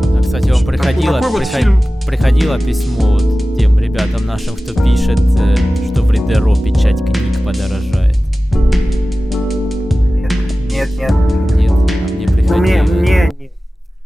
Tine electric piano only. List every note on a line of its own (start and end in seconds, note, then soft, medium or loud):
0.00 1.64 F#3 loud
0.00 1.64 C#4 loud
0.00 1.64 D4 loud
0.00 1.64 E4 loud
0.00 1.43 A4 loud
0.00 1.63 B4 loud
0.83 1.02 G#4 medium
0.83 1.01 E5 medium
1.03 1.40 C#5 medium
1.03 1.40 A5 medium
1.42 1.80 A4 medium
1.42 1.80 F#5 medium
2.19 2.93 A3 medium
2.19 2.94 B3 medium
2.19 2.94 C#4 medium
2.19 2.95 E4 medium
2.19 2.95 G#4 loud
2.99 4.45 A3 medium
2.99 4.46 B3 medium
2.99 4.46 C#4 medium
2.99 4.47 E4 medium
2.99 4.47 A4 loud
4.76 5.31 F#3 loud
4.76 5.32 B3 loud
4.76 5.32 C#4 loud
4.76 5.33 D#4 loud
4.80 5.33 A#4 loud
5.35 6.09 F#3 medium
5.35 6.09 B3 medium
5.35 6.10 C#4 medium
5.35 6.10 D#4 medium
5.39 6.11 B4 loud
6.15 6.70 F#3 medium
6.15 6.70 B3 medium
6.15 6.71 C#4 medium
6.15 6.71 D#4 medium
6.19 6.72 F#4 medium
6.74 7.93 F#3 medium
6.74 7.93 B3 medium
6.74 7.94 C#4 medium
6.74 7.94 D#4 medium
6.74 6.83 C5 medium
6.84 7.98 C#5 medium
8.51 9.25 G3 medium
8.51 9.25 B3 medium
8.51 9.26 D4 medium
8.51 9.26 F#4 medium
8.56 9.27 A4 loud
9.30 10.77 G3 medium
9.30 10.77 B3 medium
9.30 10.78 D4 medium
9.30 10.78 F#4 medium
9.30 10.79 A4 medium
11.08 11.63 F#3 loud
11.08 11.63 C#4 loud
11.08 11.64 D4 loud
11.08 11.64 E4 loud
11.08 11.65 A4 loud
11.67 12.40 F#3 medium
11.67 12.41 C#4 medium
11.67 12.41 D4 medium
11.67 12.42 E4 medium
11.71 12.43 F#4 loud
12.46 13.01 F#3 medium
12.46 13.02 C#4 medium
12.46 13.02 D4 medium
12.46 13.03 E4 medium
12.50 13.03 A4 loud
13.05 13.31 F#3 medium
13.05 13.31 C#4 medium
13.05 13.31 D4 medium
13.05 13.31 E4 medium
13.09 13.31 A4 medium